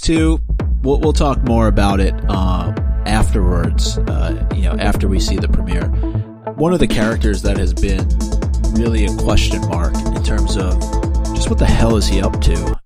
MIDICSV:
0, 0, Header, 1, 6, 480
1, 0, Start_track
1, 0, Key_signature, 0, "minor"
1, 0, Tempo, 434783
1, 179, Time_signature, 4, 2, 24, 8
1, 14061, End_track
2, 0, Start_track
2, 0, Title_t, "Ambient pad"
2, 0, Program_c, 0, 92
2, 7860, Note_on_c, 0, 64, 86
2, 8071, Note_on_c, 0, 81, 77
2, 8186, Note_on_c, 0, 72, 86
2, 14061, Note_off_c, 0, 64, 0
2, 14061, Note_off_c, 0, 72, 0
2, 14061, Note_off_c, 0, 81, 0
2, 14061, End_track
3, 0, Start_track
3, 0, Title_t, "Synth arpeggio sound"
3, 0, Program_c, 1, 84
3, 4018, Note_on_c, 1, 57, 81
3, 4058, Note_off_c, 1, 57, 0
3, 4144, Note_on_c, 1, 57, 73
3, 4180, Note_off_c, 1, 57, 0
3, 4259, Note_on_c, 1, 57, 76
3, 4298, Note_off_c, 1, 57, 0
3, 4385, Note_on_c, 1, 69, 75
3, 4473, Note_off_c, 1, 69, 0
3, 4499, Note_on_c, 1, 64, 82
3, 4597, Note_off_c, 1, 64, 0
3, 4738, Note_on_c, 1, 64, 72
3, 4804, Note_off_c, 1, 64, 0
3, 5218, Note_on_c, 1, 57, 103
3, 5258, Note_off_c, 1, 57, 0
3, 5346, Note_on_c, 1, 57, 97
3, 5380, Note_off_c, 1, 57, 0
3, 5459, Note_on_c, 1, 57, 82
3, 5524, Note_off_c, 1, 57, 0
3, 5586, Note_on_c, 1, 57, 74
3, 5644, Note_off_c, 1, 57, 0
3, 5699, Note_on_c, 1, 64, 69
3, 5764, Note_off_c, 1, 64, 0
3, 5826, Note_on_c, 1, 57, 101
3, 5861, Note_off_c, 1, 57, 0
3, 5939, Note_on_c, 1, 57, 81
3, 5978, Note_off_c, 1, 57, 0
3, 6066, Note_on_c, 1, 57, 72
3, 6100, Note_off_c, 1, 57, 0
3, 6179, Note_on_c, 1, 57, 73
3, 6218, Note_off_c, 1, 57, 0
3, 6306, Note_on_c, 1, 69, 76
3, 6394, Note_off_c, 1, 69, 0
3, 6419, Note_on_c, 1, 64, 78
3, 6517, Note_off_c, 1, 64, 0
3, 6659, Note_on_c, 1, 64, 73
3, 6724, Note_off_c, 1, 64, 0
3, 7139, Note_on_c, 1, 57, 104
3, 7204, Note_off_c, 1, 57, 0
3, 7265, Note_on_c, 1, 57, 77
3, 7300, Note_off_c, 1, 57, 0
3, 7378, Note_on_c, 1, 57, 79
3, 7418, Note_off_c, 1, 57, 0
3, 7505, Note_on_c, 1, 57, 95
3, 7564, Note_off_c, 1, 57, 0
3, 7619, Note_on_c, 1, 57, 71
3, 7658, Note_off_c, 1, 57, 0
3, 7745, Note_on_c, 1, 57, 99
3, 7780, Note_off_c, 1, 57, 0
3, 7859, Note_on_c, 1, 57, 80
3, 7898, Note_off_c, 1, 57, 0
3, 7986, Note_on_c, 1, 57, 75
3, 8020, Note_off_c, 1, 57, 0
3, 8099, Note_on_c, 1, 57, 78
3, 8138, Note_off_c, 1, 57, 0
3, 8225, Note_on_c, 1, 69, 76
3, 8313, Note_off_c, 1, 69, 0
3, 8339, Note_on_c, 1, 64, 80
3, 8437, Note_off_c, 1, 64, 0
3, 8579, Note_on_c, 1, 64, 76
3, 8644, Note_off_c, 1, 64, 0
3, 9059, Note_on_c, 1, 57, 108
3, 9098, Note_off_c, 1, 57, 0
3, 9185, Note_on_c, 1, 57, 97
3, 9220, Note_off_c, 1, 57, 0
3, 9298, Note_on_c, 1, 57, 81
3, 9364, Note_off_c, 1, 57, 0
3, 9425, Note_on_c, 1, 57, 74
3, 9484, Note_off_c, 1, 57, 0
3, 9538, Note_on_c, 1, 64, 75
3, 9603, Note_off_c, 1, 64, 0
3, 9664, Note_on_c, 1, 57, 100
3, 9700, Note_off_c, 1, 57, 0
3, 9777, Note_on_c, 1, 57, 82
3, 9817, Note_off_c, 1, 57, 0
3, 9904, Note_on_c, 1, 57, 73
3, 9940, Note_off_c, 1, 57, 0
3, 10018, Note_on_c, 1, 57, 76
3, 10058, Note_off_c, 1, 57, 0
3, 10145, Note_on_c, 1, 69, 76
3, 10233, Note_off_c, 1, 69, 0
3, 10259, Note_on_c, 1, 64, 84
3, 10357, Note_off_c, 1, 64, 0
3, 10498, Note_on_c, 1, 64, 74
3, 10564, Note_off_c, 1, 64, 0
3, 10978, Note_on_c, 1, 57, 105
3, 11018, Note_off_c, 1, 57, 0
3, 11104, Note_on_c, 1, 57, 103
3, 11140, Note_off_c, 1, 57, 0
3, 11217, Note_on_c, 1, 57, 84
3, 11283, Note_off_c, 1, 57, 0
3, 11344, Note_on_c, 1, 57, 74
3, 11403, Note_off_c, 1, 57, 0
3, 11458, Note_on_c, 1, 64, 74
3, 11523, Note_off_c, 1, 64, 0
3, 11584, Note_on_c, 1, 57, 102
3, 11620, Note_off_c, 1, 57, 0
3, 11698, Note_on_c, 1, 57, 80
3, 11738, Note_off_c, 1, 57, 0
3, 11825, Note_on_c, 1, 57, 75
3, 11860, Note_off_c, 1, 57, 0
3, 11939, Note_on_c, 1, 57, 76
3, 11978, Note_off_c, 1, 57, 0
3, 12065, Note_on_c, 1, 69, 79
3, 12153, Note_off_c, 1, 69, 0
3, 12178, Note_on_c, 1, 64, 78
3, 12276, Note_off_c, 1, 64, 0
3, 12419, Note_on_c, 1, 64, 72
3, 12484, Note_off_c, 1, 64, 0
3, 12898, Note_on_c, 1, 57, 106
3, 12938, Note_off_c, 1, 57, 0
3, 13025, Note_on_c, 1, 57, 97
3, 13060, Note_off_c, 1, 57, 0
3, 13139, Note_on_c, 1, 57, 83
3, 13204, Note_off_c, 1, 57, 0
3, 13266, Note_on_c, 1, 57, 74
3, 13324, Note_off_c, 1, 57, 0
3, 13379, Note_on_c, 1, 64, 75
3, 13444, Note_off_c, 1, 64, 0
3, 13505, Note_on_c, 1, 57, 102
3, 13540, Note_off_c, 1, 57, 0
3, 13619, Note_on_c, 1, 57, 81
3, 13658, Note_off_c, 1, 57, 0
3, 13746, Note_on_c, 1, 57, 75
3, 13780, Note_off_c, 1, 57, 0
3, 13859, Note_on_c, 1, 57, 73
3, 13898, Note_off_c, 1, 57, 0
3, 13986, Note_on_c, 1, 69, 77
3, 14061, Note_off_c, 1, 69, 0
3, 14061, End_track
4, 0, Start_track
4, 0, Title_t, "Synth drone"
4, 0, Program_c, 2, 95
4, 179, Note_on_c, 2, 57, 74
4, 180, Note_on_c, 2, 45, 77
4, 6899, Note_off_c, 2, 45, 0
4, 6899, Note_off_c, 2, 57, 0
4, 7859, Note_on_c, 2, 45, 73
4, 7859, Note_on_c, 2, 57, 79
4, 14061, Note_off_c, 2, 45, 0
4, 14061, Note_off_c, 2, 57, 0
4, 14061, End_track
5, 0, Start_track
5, 0, Title_t, "Analog synth bass"
5, 0, Program_c, 3, 38
5, 304, Note_on_c, 3, 33, 74
5, 378, Note_off_c, 3, 33, 0
5, 544, Note_on_c, 3, 33, 83
5, 618, Note_off_c, 3, 33, 0
5, 783, Note_on_c, 3, 33, 78
5, 858, Note_off_c, 3, 33, 0
5, 1023, Note_on_c, 3, 33, 82
5, 1098, Note_off_c, 3, 33, 0
5, 1264, Note_on_c, 3, 33, 73
5, 1338, Note_off_c, 3, 33, 0
5, 1504, Note_on_c, 3, 33, 81
5, 1578, Note_off_c, 3, 33, 0
5, 1857, Note_on_c, 3, 31, 94
5, 1940, Note_off_c, 3, 31, 0
5, 1983, Note_on_c, 3, 36, 78
5, 2058, Note_off_c, 3, 36, 0
5, 2223, Note_on_c, 3, 33, 74
5, 2298, Note_off_c, 3, 33, 0
5, 2464, Note_on_c, 3, 33, 79
5, 2538, Note_off_c, 3, 33, 0
5, 2704, Note_on_c, 3, 45, 72
5, 2778, Note_off_c, 3, 45, 0
5, 2944, Note_on_c, 3, 45, 80
5, 3018, Note_off_c, 3, 45, 0
5, 3185, Note_on_c, 3, 31, 74
5, 3258, Note_off_c, 3, 31, 0
5, 3425, Note_on_c, 3, 31, 76
5, 3498, Note_off_c, 3, 31, 0
5, 3778, Note_on_c, 3, 33, 92
5, 3860, Note_off_c, 3, 33, 0
5, 3905, Note_on_c, 3, 33, 74
5, 3979, Note_off_c, 3, 33, 0
5, 4145, Note_on_c, 3, 33, 73
5, 4218, Note_off_c, 3, 33, 0
5, 4385, Note_on_c, 3, 33, 84
5, 4458, Note_off_c, 3, 33, 0
5, 4625, Note_on_c, 3, 33, 75
5, 4699, Note_off_c, 3, 33, 0
5, 4865, Note_on_c, 3, 33, 82
5, 4939, Note_off_c, 3, 33, 0
5, 5105, Note_on_c, 3, 33, 77
5, 5179, Note_off_c, 3, 33, 0
5, 5345, Note_on_c, 3, 33, 80
5, 5419, Note_off_c, 3, 33, 0
5, 5698, Note_on_c, 3, 31, 94
5, 5781, Note_off_c, 3, 31, 0
5, 5825, Note_on_c, 3, 36, 76
5, 5899, Note_off_c, 3, 36, 0
5, 6065, Note_on_c, 3, 33, 73
5, 6139, Note_off_c, 3, 33, 0
5, 6305, Note_on_c, 3, 33, 84
5, 6379, Note_off_c, 3, 33, 0
5, 6544, Note_on_c, 3, 45, 76
5, 6618, Note_off_c, 3, 45, 0
5, 6784, Note_on_c, 3, 45, 78
5, 6858, Note_off_c, 3, 45, 0
5, 7985, Note_on_c, 3, 33, 73
5, 8059, Note_off_c, 3, 33, 0
5, 8225, Note_on_c, 3, 33, 82
5, 8298, Note_off_c, 3, 33, 0
5, 8465, Note_on_c, 3, 33, 76
5, 8539, Note_off_c, 3, 33, 0
5, 8705, Note_on_c, 3, 33, 82
5, 8779, Note_off_c, 3, 33, 0
5, 8946, Note_on_c, 3, 33, 75
5, 9019, Note_off_c, 3, 33, 0
5, 9185, Note_on_c, 3, 33, 81
5, 9259, Note_off_c, 3, 33, 0
5, 9539, Note_on_c, 3, 31, 93
5, 9621, Note_off_c, 3, 31, 0
5, 9666, Note_on_c, 3, 36, 78
5, 9739, Note_off_c, 3, 36, 0
5, 9905, Note_on_c, 3, 33, 77
5, 9979, Note_off_c, 3, 33, 0
5, 10145, Note_on_c, 3, 33, 78
5, 10219, Note_off_c, 3, 33, 0
5, 10385, Note_on_c, 3, 45, 73
5, 10459, Note_off_c, 3, 45, 0
5, 10625, Note_on_c, 3, 45, 80
5, 10699, Note_off_c, 3, 45, 0
5, 10865, Note_on_c, 3, 31, 75
5, 10939, Note_off_c, 3, 31, 0
5, 11105, Note_on_c, 3, 31, 81
5, 11179, Note_off_c, 3, 31, 0
5, 11458, Note_on_c, 3, 33, 92
5, 11541, Note_off_c, 3, 33, 0
5, 11585, Note_on_c, 3, 33, 76
5, 11658, Note_off_c, 3, 33, 0
5, 11825, Note_on_c, 3, 33, 74
5, 11899, Note_off_c, 3, 33, 0
5, 12065, Note_on_c, 3, 33, 81
5, 12139, Note_off_c, 3, 33, 0
5, 12305, Note_on_c, 3, 33, 77
5, 12378, Note_off_c, 3, 33, 0
5, 12546, Note_on_c, 3, 33, 80
5, 12619, Note_off_c, 3, 33, 0
5, 12785, Note_on_c, 3, 33, 77
5, 12859, Note_off_c, 3, 33, 0
5, 13025, Note_on_c, 3, 33, 80
5, 13099, Note_off_c, 3, 33, 0
5, 13378, Note_on_c, 3, 31, 92
5, 13460, Note_off_c, 3, 31, 0
5, 13505, Note_on_c, 3, 36, 76
5, 13579, Note_off_c, 3, 36, 0
5, 13744, Note_on_c, 3, 33, 77
5, 13818, Note_off_c, 3, 33, 0
5, 13985, Note_on_c, 3, 33, 86
5, 14059, Note_off_c, 3, 33, 0
5, 14061, End_track
6, 0, Start_track
6, 0, Title_t, "Drums"
6, 178, Note_on_c, 9, 36, 114
6, 288, Note_off_c, 9, 36, 0
6, 658, Note_on_c, 9, 36, 117
6, 768, Note_off_c, 9, 36, 0
6, 1138, Note_on_c, 9, 36, 117
6, 1248, Note_off_c, 9, 36, 0
6, 1618, Note_on_c, 9, 36, 112
6, 1728, Note_off_c, 9, 36, 0
6, 2098, Note_on_c, 9, 36, 121
6, 2208, Note_off_c, 9, 36, 0
6, 2578, Note_on_c, 9, 36, 123
6, 2688, Note_off_c, 9, 36, 0
6, 3058, Note_on_c, 9, 36, 121
6, 3168, Note_off_c, 9, 36, 0
6, 3538, Note_on_c, 9, 36, 118
6, 3648, Note_off_c, 9, 36, 0
6, 4018, Note_on_c, 9, 36, 120
6, 4128, Note_off_c, 9, 36, 0
6, 4498, Note_on_c, 9, 36, 121
6, 4608, Note_off_c, 9, 36, 0
6, 4978, Note_on_c, 9, 36, 127
6, 5088, Note_off_c, 9, 36, 0
6, 5458, Note_on_c, 9, 36, 122
6, 5569, Note_off_c, 9, 36, 0
6, 5938, Note_on_c, 9, 36, 117
6, 6048, Note_off_c, 9, 36, 0
6, 6418, Note_on_c, 9, 36, 121
6, 6528, Note_off_c, 9, 36, 0
6, 7619, Note_on_c, 9, 38, 59
6, 7729, Note_off_c, 9, 38, 0
6, 7746, Note_on_c, 9, 38, 69
6, 7856, Note_off_c, 9, 38, 0
6, 7858, Note_on_c, 9, 36, 112
6, 7859, Note_on_c, 9, 42, 67
6, 7969, Note_off_c, 9, 36, 0
6, 7969, Note_off_c, 9, 42, 0
6, 7985, Note_on_c, 9, 42, 68
6, 8096, Note_off_c, 9, 42, 0
6, 8099, Note_on_c, 9, 46, 105
6, 8209, Note_off_c, 9, 46, 0
6, 8225, Note_on_c, 9, 42, 67
6, 8335, Note_off_c, 9, 42, 0
6, 8338, Note_on_c, 9, 36, 111
6, 8339, Note_on_c, 9, 42, 67
6, 8449, Note_off_c, 9, 36, 0
6, 8449, Note_off_c, 9, 42, 0
6, 8465, Note_on_c, 9, 42, 68
6, 8576, Note_off_c, 9, 42, 0
6, 8578, Note_on_c, 9, 46, 111
6, 8689, Note_off_c, 9, 46, 0
6, 8705, Note_on_c, 9, 42, 65
6, 8815, Note_off_c, 9, 42, 0
6, 8818, Note_on_c, 9, 36, 125
6, 8819, Note_on_c, 9, 42, 68
6, 8929, Note_off_c, 9, 36, 0
6, 8929, Note_off_c, 9, 42, 0
6, 8945, Note_on_c, 9, 42, 66
6, 9056, Note_off_c, 9, 42, 0
6, 9059, Note_on_c, 9, 46, 109
6, 9169, Note_off_c, 9, 46, 0
6, 9185, Note_on_c, 9, 42, 67
6, 9295, Note_off_c, 9, 42, 0
6, 9298, Note_on_c, 9, 36, 117
6, 9299, Note_on_c, 9, 42, 67
6, 9409, Note_off_c, 9, 36, 0
6, 9409, Note_off_c, 9, 42, 0
6, 9425, Note_on_c, 9, 42, 68
6, 9536, Note_off_c, 9, 42, 0
6, 9539, Note_on_c, 9, 46, 102
6, 9649, Note_off_c, 9, 46, 0
6, 9665, Note_on_c, 9, 42, 64
6, 9776, Note_off_c, 9, 42, 0
6, 9778, Note_on_c, 9, 36, 122
6, 9779, Note_on_c, 9, 42, 68
6, 9889, Note_off_c, 9, 36, 0
6, 9889, Note_off_c, 9, 42, 0
6, 9905, Note_on_c, 9, 42, 71
6, 10016, Note_off_c, 9, 42, 0
6, 10019, Note_on_c, 9, 46, 109
6, 10129, Note_off_c, 9, 46, 0
6, 10145, Note_on_c, 9, 42, 69
6, 10256, Note_off_c, 9, 42, 0
6, 10258, Note_on_c, 9, 36, 123
6, 10259, Note_on_c, 9, 42, 64
6, 10369, Note_off_c, 9, 36, 0
6, 10369, Note_off_c, 9, 42, 0
6, 10386, Note_on_c, 9, 42, 66
6, 10496, Note_off_c, 9, 42, 0
6, 10499, Note_on_c, 9, 46, 111
6, 10610, Note_off_c, 9, 46, 0
6, 10626, Note_on_c, 9, 42, 67
6, 10737, Note_off_c, 9, 42, 0
6, 10738, Note_on_c, 9, 36, 126
6, 10739, Note_on_c, 9, 42, 70
6, 10848, Note_off_c, 9, 36, 0
6, 10850, Note_off_c, 9, 42, 0
6, 10866, Note_on_c, 9, 42, 67
6, 10976, Note_off_c, 9, 42, 0
6, 10979, Note_on_c, 9, 46, 113
6, 11089, Note_off_c, 9, 46, 0
6, 11105, Note_on_c, 9, 42, 69
6, 11215, Note_off_c, 9, 42, 0
6, 11218, Note_on_c, 9, 36, 119
6, 11218, Note_on_c, 9, 42, 70
6, 11328, Note_off_c, 9, 36, 0
6, 11329, Note_off_c, 9, 42, 0
6, 11345, Note_on_c, 9, 42, 72
6, 11455, Note_off_c, 9, 42, 0
6, 11458, Note_on_c, 9, 46, 106
6, 11569, Note_off_c, 9, 46, 0
6, 11584, Note_on_c, 9, 42, 66
6, 11695, Note_off_c, 9, 42, 0
6, 11698, Note_on_c, 9, 36, 122
6, 11699, Note_on_c, 9, 42, 67
6, 11808, Note_off_c, 9, 36, 0
6, 11809, Note_off_c, 9, 42, 0
6, 11825, Note_on_c, 9, 42, 69
6, 11935, Note_off_c, 9, 42, 0
6, 11938, Note_on_c, 9, 46, 113
6, 12048, Note_off_c, 9, 46, 0
6, 12065, Note_on_c, 9, 42, 67
6, 12175, Note_off_c, 9, 42, 0
6, 12178, Note_on_c, 9, 36, 125
6, 12178, Note_on_c, 9, 42, 65
6, 12288, Note_off_c, 9, 36, 0
6, 12288, Note_off_c, 9, 42, 0
6, 12305, Note_on_c, 9, 42, 67
6, 12415, Note_off_c, 9, 42, 0
6, 12418, Note_on_c, 9, 46, 112
6, 12528, Note_off_c, 9, 46, 0
6, 12545, Note_on_c, 9, 42, 65
6, 12655, Note_off_c, 9, 42, 0
6, 12658, Note_on_c, 9, 36, 127
6, 12659, Note_on_c, 9, 42, 68
6, 12769, Note_off_c, 9, 36, 0
6, 12769, Note_off_c, 9, 42, 0
6, 12786, Note_on_c, 9, 42, 67
6, 12896, Note_off_c, 9, 42, 0
6, 12899, Note_on_c, 9, 46, 112
6, 13009, Note_off_c, 9, 46, 0
6, 13025, Note_on_c, 9, 42, 67
6, 13135, Note_off_c, 9, 42, 0
6, 13138, Note_on_c, 9, 36, 124
6, 13139, Note_on_c, 9, 42, 65
6, 13248, Note_off_c, 9, 36, 0
6, 13249, Note_off_c, 9, 42, 0
6, 13265, Note_on_c, 9, 42, 70
6, 13375, Note_off_c, 9, 42, 0
6, 13379, Note_on_c, 9, 46, 110
6, 13489, Note_off_c, 9, 46, 0
6, 13505, Note_on_c, 9, 42, 66
6, 13616, Note_off_c, 9, 42, 0
6, 13618, Note_on_c, 9, 36, 120
6, 13619, Note_on_c, 9, 42, 65
6, 13728, Note_off_c, 9, 36, 0
6, 13729, Note_off_c, 9, 42, 0
6, 13746, Note_on_c, 9, 42, 65
6, 13856, Note_off_c, 9, 42, 0
6, 13859, Note_on_c, 9, 46, 111
6, 13969, Note_off_c, 9, 46, 0
6, 13985, Note_on_c, 9, 42, 64
6, 14061, Note_off_c, 9, 42, 0
6, 14061, End_track
0, 0, End_of_file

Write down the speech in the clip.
two. We'll we'll talk more about it uh, afterwards. Uh, you know, after we see the premiere. One of the characters that has been really a question mark in terms of just what the hell is he up to